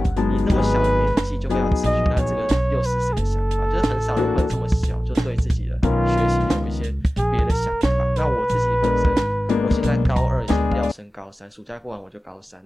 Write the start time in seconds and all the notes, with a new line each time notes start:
Already playing: G1 F#5
0.05 kick, closed hi-hat
0.16 F#3 G#3 B3 D#4 A5, closed hi-hat
0.38 closed hi-hat
0.50 G#1 F#3 B3 D#4 G4 B4, kick, closed hi-hat
0.58 G#4
0.84 closed hi-hat
1.06 snare
1.17 F#1, snare, closed hi-hat
1.49 F#3 B3 D#4 G#4, closed hi-hat
1.72 muted upright bass stroke, kick
1.83 A#1 D#5, closed hi-hat
2.06 kick
2.14 D#5, kick, closed hi-hat
2.19 C#5
2.39 muted upright bass stroke
2.49 B1, snare, closed hi-hat
2.84 B4, closed hi-hat
3.13 F#1 G#4, closed hi-hat
3.19 A4
3.51 closed hi-hat
3.83 A1, snare, closed hi-hat
4.16 E3 A#3 D4 F#4, closed hi-hat
4.38 muted upright bass stroke, kick, closed hi-hat
4.50 A#1, closed hi-hat
4.72 kick
4.83 kick, closed hi-hat
5.15 A#1, snare, closed hi-hat
5.38 kick, closed hi-hat
5.50 kick, closed hi-hat
5.83 B1 D#3 B3 C#4 F4 A#4, kick, closed hi-hat
6.17 closed hi-hat
6.40 snare
6.50 C#2, snare, closed hi-hat
6.84 closed hi-hat
7.05 kick, closed hi-hat
7.16 A#1 G#4, closed hi-hat
7.39 kick
7.50 A#4, kick, closed hi-hat
7.71 muted upright bass stroke
7.81 B1 C#5, snare, closed hi-hat
8.16 B4, closed hi-hat
8.38 muted upright bass stroke
8.50 A#1, closed hi-hat
8.82 G#3 B3 D4 A#4, closed hi-hat
9.05 kick
9.16 G#1, snare, closed hi-hat
9.49 G#3 A#3 B3 D4, closed hi-hat
9.71 muted upright bass stroke, kick
9.83 B1, closed hi-hat
10.05 kick
10.16 A#5, kick, closed hi-hat
10.39 muted upright bass stroke
10.48 D2 G#3 B3 D4 G#4 G#5, snare, closed hi-hat
10.71 F5, kick
10.82 D5, closed hi-hat